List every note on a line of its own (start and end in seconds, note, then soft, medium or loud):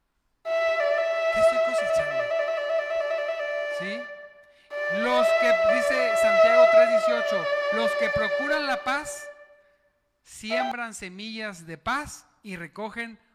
0.48 0.81 E5 medium
0.80 1.00 D5 medium
0.98 1.80 E5 medium
1.78 1.91 D5 medium
1.89 2.00 E5 medium
1.99 2.12 D5 soft
2.10 2.21 E5 medium
2.19 2.32 D5 medium
2.30 2.41 E5 medium
2.39 2.49 D5 medium
2.48 2.59 E5 medium
2.58 2.71 D5 medium
2.69 2.80 E5 medium
2.79 2.91 D5 medium
2.90 3.02 E5 medium
3.00 3.12 D5 medium
3.10 3.20 E5 medium
3.18 3.30 D5 medium
3.28 3.41 E5 medium
3.40 4.01 D5 medium
4.72 5.05 D5 medium
5.04 5.23 D#5 medium
5.23 5.70 E5 medium
5.68 6.01 D5 medium
5.99 6.99 E5 medium
6.98 7.17 D#5 medium
7.17 9.22 D5 medium
10.51 10.62 E5 medium
10.60 10.71 G5 medium